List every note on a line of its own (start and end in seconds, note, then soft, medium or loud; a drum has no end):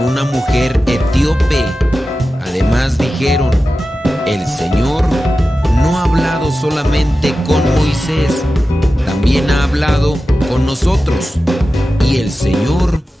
0.07 0.27 C3 medium
0.07 0.31 D5 loud
0.07 muted clean electric guitar stroke soft
0.07 closed hi-hat medium
0.21 muted clean electric guitar stroke medium
0.32 0.58 F#5 loud
0.32 muted clean electric guitar stroke soft
0.32 muted fingered electric bass stroke soft
0.32 closed hi-hat medium
0.48 0.58 D3 loud
0.48 0.59 F#4 medium
0.48 0.59 C5 medium
0.48 0.60 E5 medium
0.48 kick medium
0.48 snare soft
0.48 closed hi-hat soft
0.60 0.72 E5 loud
0.60 muted clean electric guitar stroke soft
0.60 closed hi-hat medium
0.60 muted conga soft
0.74 0.84 D2 medium
0.74 muted clean electric guitar stroke medium
0.74 kick loud
0.87 1.11 D5 loud
0.87 muted clean electric guitar stroke soft
0.87 snare loud
0.87 closed hi-hat medium
0.87 high conga medium
1.00 1.12 F#4 medium
1.00 1.12 C5 medium
1.00 1.13 E5 medium
1.00 kick medium
1.00 high conga medium
1.12 1.24 E2 medium
1.12 2.15 C5 loud
1.12 muted clean electric guitar stroke soft
1.12 kick medium
1.12 snare soft
1.12 closed hi-hat medium
1.28 1.40 C#2 medium
1.28 muted clean electric guitar stroke soft
1.40 1.60 D2 loud
1.40 muted clean electric guitar stroke soft
1.40 kick loud
1.40 closed hi-hat medium
1.54 1.65 F#4 medium
1.54 1.66 C5 medium
1.54 1.66 E5 medium
1.66 muted clean electric guitar stroke soft
1.66 closed hi-hat medium
1.66 muted conga medium
1.81 muted clean electric guitar stroke soft
1.81 muted fingered electric bass stroke soft
1.81 kick loud
1.93 muted clean electric guitar stroke soft
1.93 snare loud
1.93 closed hi-hat medium
1.93 high conga medium
2.07 2.19 F#4 medium
2.07 2.19 C5 medium
2.07 2.20 E5 medium
2.20 2.40 C3 medium
2.20 muted clean electric guitar stroke soft
2.20 closed hi-hat medium
2.20 low conga medium
2.34 muted clean electric guitar stroke medium
2.46 muted clean electric guitar stroke soft
2.46 muted fingered electric bass stroke soft
2.46 closed hi-hat medium
2.60 2.70 D3 loud
2.60 2.71 F#4 medium
2.60 2.72 C5 medium
2.60 2.72 E5 medium
2.60 kick medium
2.60 snare soft
2.72 muted clean electric guitar stroke soft
2.72 kick medium
2.72 closed hi-hat medium
2.72 muted conga soft
2.86 2.97 D2 medium
2.86 muted clean electric guitar stroke medium
2.99 muted clean electric guitar stroke soft
2.99 snare loud
2.99 closed hi-hat medium
2.99 high conga medium
3.13 muted clean electric guitar stroke soft
3.13 high conga medium
3.26 3.37 E2 loud
3.26 3.40 F#4 medium
3.26 3.39 C5 medium
3.26 3.39 F#5 medium
3.26 closed hi-hat medium
3.40 3.50 C#2 medium
3.40 3.51 F#4 medium
3.40 3.51 C5 medium
3.40 3.52 E5 medium
3.52 3.72 D2 loud
3.52 muted clean electric guitar stroke soft
3.52 kick loud
3.52 closed hi-hat medium
3.66 3.77 F#4 medium
3.66 3.77 C5 medium
3.66 3.78 E5 medium
3.78 4.34 E5 loud
3.78 muted clean electric guitar stroke soft
3.78 closed hi-hat medium
3.78 muted conga medium
3.92 muted clean electric guitar stroke soft
3.92 muted fingered electric bass stroke soft
4.04 4.16 D3 loud
4.04 muted clean electric guitar stroke soft
4.04 snare loud
4.04 closed hi-hat loud
4.04 high conga medium
4.18 4.29 F#4 medium
4.18 4.30 C5 medium
4.18 4.30 E5 medium
4.31 4.57 F#5 loud
4.31 muted clean electric guitar stroke soft
4.31 muted fingered electric bass stroke soft
4.31 closed hi-hat medium
4.31 muted conga soft
4.45 4.56 D3 medium
4.45 muted clean electric guitar stroke medium
4.57 4.71 F#5 loud
4.57 muted clean electric guitar stroke soft
4.57 muted fingered electric bass stroke medium
4.57 closed hi-hat loud
4.71 4.82 D3 medium
4.71 4.82 F#4 medium
4.71 4.83 C5 medium
4.71 4.83 E5 medium
4.71 4.87 E5 medium
4.71 kick medium
4.71 snare soft
4.71 closed hi-hat medium
4.84 5.12 F#5 loud
4.84 muted clean electric guitar stroke soft
4.84 closed hi-hat medium
4.84 muted conga soft
4.97 5.08 D2 medium
4.97 muted clean electric guitar stroke soft
4.97 kick medium
5.10 5.37 F#5 loud
5.10 muted clean electric guitar stroke soft
5.10 snare loud
5.10 closed hi-hat medium
5.10 high conga medium
5.24 5.36 F#4 medium
5.24 5.36 C5 medium
5.24 5.37 E5 medium
5.24 kick medium
5.24 high conga medium
5.37 5.49 E2 medium
5.37 5.66 E5 loud
5.37 muted clean electric guitar stroke soft
5.37 kick medium
5.37 closed hi-hat medium
5.51 5.65 C#2 loud
5.51 muted clean electric guitar stroke medium
5.63 5.84 D2 loud
5.63 7.50 A5 loud
5.63 muted clean electric guitar stroke soft
5.63 kick loud
5.63 closed hi-hat medium
5.77 5.89 F#4 medium
5.77 5.90 C5 medium
5.77 5.90 E5 medium
5.90 muted clean electric guitar stroke soft
5.90 closed hi-hat medium
5.90 muted conga medium
6.05 muted clean electric guitar stroke soft
6.05 muted fingered electric bass stroke medium
6.05 kick loud
6.05 closed hi-hat medium
6.17 muted clean electric guitar stroke soft
6.17 snare loud
6.17 closed hi-hat medium
6.17 high conga medium
6.31 6.42 F#4 medium
6.31 6.43 C5 medium
6.31 6.43 E5 medium
6.43 6.64 C3 loud
6.43 muted clean electric guitar stroke soft
6.43 closed hi-hat medium
6.43 low conga medium
6.58 muted clean electric guitar stroke medium
6.70 muted clean electric guitar stroke soft
6.70 muted fingered electric bass stroke soft
6.70 closed hi-hat loud
6.84 6.94 D3 loud
6.84 6.96 F#4 medium
6.84 6.96 C5 medium
6.84 6.97 E5 loud
6.84 kick medium
6.84 snare soft
6.84 closed hi-hat medium
6.97 muted clean electric guitar stroke soft
6.97 kick loud
6.97 open hi-hat medium
6.97 muted conga soft
7.11 7.20 D2 medium
7.11 muted clean electric guitar stroke soft
7.23 muted clean electric guitar stroke soft
7.23 snare medium
7.23 high conga medium
7.36 muted clean electric guitar stroke medium
7.36 high conga medium
7.49 7.60 E2 loud
7.49 7.64 F#4 medium
7.49 7.63 C5 medium
7.49 7.63 F#5 medium
7.49 snare medium
7.63 7.74 G#1 loud
7.63 7.76 F#4 medium
7.63 7.76 C5 medium
7.63 7.79 E5 medium
7.63 snare loud
7.76 7.96 A1 loud
7.76 7.97 C#4 loud
7.76 7.89 G4 medium
7.76 7.88 B4 loud
7.76 kick loud
7.76 crash loud
7.90 muted clean electric guitar stroke soft
8.02 muted clean electric guitar stroke soft
8.02 closed hi-hat medium
8.02 muted conga medium
8.16 8.26 C2 medium
8.16 8.28 C#4 medium
8.16 8.28 G4 medium
8.16 8.30 C#5 medium
8.29 8.50 C#4 medium
8.29 8.50 G4 medium
8.29 8.51 B4 loud
8.29 snare loud
8.29 closed hi-hat medium
8.29 high conga medium
8.43 8.53 C#2 medium
8.55 muted clean electric guitar stroke soft
8.55 kick medium
8.55 closed hi-hat medium
8.55 muted conga soft
8.69 8.79 E2 medium
8.69 8.86 C#4 medium
8.69 8.86 G4 medium
8.69 8.85 B4 medium
8.82 9.02 C#2 medium
8.82 kick loud
8.82 closed hi-hat medium
8.96 muted clean electric guitar stroke medium
8.96 snare soft
9.08 9.29 C#4 medium
9.08 9.22 G4 medium
9.08 9.21 B4 medium
9.08 closed hi-hat medium
9.08 muted conga medium
9.22 9.32 E2 loud
9.22 muted clean electric guitar stroke soft
9.22 kick loud
9.35 muted clean electric guitar stroke soft
9.35 snare loud
9.35 closed hi-hat medium
9.35 high conga medium
9.48 9.60 C#4 medium
9.48 9.60 G4 medium
9.48 9.61 B4 loud
9.48 kick medium
9.48 high conga medium
9.61 9.81 C#2 medium
9.61 muted clean electric guitar stroke soft
9.61 snare soft
9.61 closed hi-hat medium
9.75 muted clean electric guitar stroke medium
9.87 10.08 A1 loud
9.87 10.09 C#4 medium
9.87 10.01 G4 loud
9.87 10.02 C#5 loud
9.87 kick loud
9.87 closed hi-hat medium
10.02 muted clean electric guitar stroke soft
10.14 muted clean electric guitar stroke soft
10.14 closed hi-hat medium
10.14 muted conga medium
10.28 10.38 C2 medium
10.28 10.40 C#4 medium
10.28 10.41 G4 medium
10.28 10.41 B4 medium
10.28 kick loud
10.41 muted clean electric guitar stroke soft
10.41 snare loud
10.41 closed hi-hat medium
10.41 high conga loud
10.55 10.65 C#2 medium
10.55 10.66 C#4 medium
10.55 10.67 G4 medium
10.55 10.68 B4 medium
10.67 muted clean electric guitar stroke soft
10.67 closed hi-hat medium
10.67 muted conga soft
10.82 10.91 E2 medium
10.82 muted clean electric guitar stroke soft
10.82 kick medium
10.94 11.14 C#2 loud
10.94 muted clean electric guitar stroke soft
10.94 closed hi-hat loud
11.08 11.20 C#4 medium
11.08 11.20 G4 medium
11.08 11.21 B4 loud
11.08 snare soft
11.20 muted clean electric guitar stroke soft
11.20 closed hi-hat medium
11.20 muted conga soft
11.35 11.44 E2 medium
11.35 muted clean electric guitar stroke soft
11.47 muted clean electric guitar stroke soft
11.47 snare loud
11.47 closed hi-hat medium
11.47 high conga medium
11.61 11.70 C#2 loud
11.61 muted clean electric guitar stroke medium
11.61 kick medium
11.61 high conga medium
11.74 11.84 G1 loud
11.74 11.95 C#4 medium
11.74 11.88 G4 medium
11.74 11.87 B4 loud
11.74 snare soft
11.74 closed hi-hat medium
11.88 11.97 G#1 loud
11.88 muted clean electric guitar stroke soft
12.00 12.20 A1 loud
12.00 12.21 C#4 loud
12.00 12.14 G4 loud
12.00 12.13 B4 loud
12.00 kick loud
12.00 closed hi-hat medium
12.14 muted clean electric guitar stroke medium
12.26 muted clean electric guitar stroke soft
12.26 closed hi-hat medium
12.26 muted conga medium
12.40 12.50 C2 medium
12.40 12.52 C#4 medium
12.40 12.52 G4 medium
12.40 12.54 C#5 medium
12.53 12.74 C#4 medium
12.53 12.74 G4 loud
12.53 12.75 B4 medium
12.53 snare loud
12.53 closed hi-hat medium
12.53 high conga loud
12.68 12.77 C#2 medium
12.80 muted clean electric guitar stroke soft
12.80 kick medium
12.80 closed hi-hat medium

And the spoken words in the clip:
una mujer etíope. Además dijeron, el Señor no ha hablado solamente con Moisés, también ha hablado con nosotros. Y el Señor